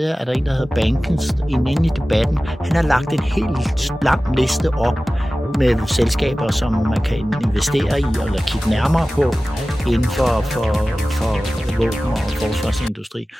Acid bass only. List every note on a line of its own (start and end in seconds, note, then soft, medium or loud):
0.35 0.49 D2 medium
0.47 0.56 D3 loud
0.58 0.65 D3 medium
0.71 0.80 D2 loud
0.82 0.89 D#2 medium
0.94 1.04 F2 medium
1.06 1.16 D2 medium
1.18 1.31 D2 medium
1.29 1.40 D3 loud
1.42 1.48 D3 medium
1.53 1.63 D2 loud
1.65 1.71 D#2 medium
1.76 1.87 F2 medium
1.89 1.98 D2 medium
2.00 2.14 D2 medium
2.13 2.22 D3 loud
2.24 2.31 D3 medium
2.36 2.45 D2 loud
2.47 2.54 D#2 medium
2.60 2.69 F2 medium
2.71 2.81 D2 medium
2.83 2.96 D2 medium
2.95 3.05 D3 loud
3.07 3.13 D3 medium
3.18 3.29 D2 loud
3.31 3.37 D#2 medium
3.42 3.52 F2 medium
3.54 3.64 D2 medium
3.78 3.87 D3 loud
3.89 3.96 D3 medium
4.02 4.11 D2 loud
4.13 4.20 D#2 medium
4.25 4.34 F2 medium
4.36 4.47 D2 medium
4.49 4.61 D2 medium
4.60 4.70 D3 loud
4.72 4.79 D3 medium
4.84 4.94 D2 loud
4.96 5.02 D#2 medium
5.07 5.18 F2 medium
5.20 5.29 D2 medium
5.31 5.45 D2 medium
5.43 5.53 D3 loud
5.54 5.61 D3 medium
5.67 5.76 D2 loud
5.78 5.85 D#2 medium
5.91 6.00 F2 medium
6.02 6.12 D2 medium
6.14 6.27 D2 medium
6.25 6.36 D3 loud
6.38 6.44 D3 medium
6.49 6.59 D2 loud
6.61 6.68 D#2 medium
6.73 6.83 F2 medium
6.85 6.94 D2 medium
6.96 7.10 D2 medium
7.09 7.21 D3 loud
7.20 7.24 D1 medium
7.32 7.38 D3 loud
7.43 7.50 D2 medium
7.56 7.62 D2 loud
7.67 7.74 D3 loud
7.80 7.92 G2 loud
7.91 8.01 D3 loud
8.03 8.09 D3 medium
8.14 8.25 D2 loud
8.27 8.33 D#2 medium
8.38 8.48 F2 medium
8.50 8.60 D2 medium
8.62 8.75 D2 medium
8.74 8.83 D3 loud
8.85 8.92 D3 medium
8.98 9.07 D2 loud
9.09 9.16 D#2 medium
9.21 9.30 F2 medium
9.32 9.43 D2 medium
9.45 9.58 D2 medium
9.56 9.66 D3 loud
9.69 9.75 D3 medium
9.80 9.90 D2 loud
9.92 9.98 D#2 medium
10.03 10.14 F2 medium
10.16 10.25 D2 medium
10.27 10.41 D2 medium
10.39 10.49 D3 loud
10.51 10.57 D3 medium
10.63 10.72 D2 loud
10.74 10.81 D#2 medium
10.87 10.96 F2 medium
10.98 11.08 D2 medium
11.10 11.23 D2 medium
11.21 11.32 D3 medium
11.34 11.40 D3 medium
11.45 11.55 D2 loud
11.58 11.64 D#2 medium
11.69 11.79 F2 medium
11.81 11.90 D2 medium
11.92 12.06 D2 medium
12.05 12.14 D3 loud
12.16 12.23 D3 medium
12.28 12.38 D2 loud
12.39 12.46 D#2 medium
12.52 12.61 F2 medium
12.63 12.73 D2 medium
12.76 12.88 D2 medium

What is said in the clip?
er der en, der hedder Bankens, inde i debatten. Han har lagt en helt lang liste op med selskaber, som man kan investere i eller kigge nærmere på inden for, for, for våben- og forsvarsindustri.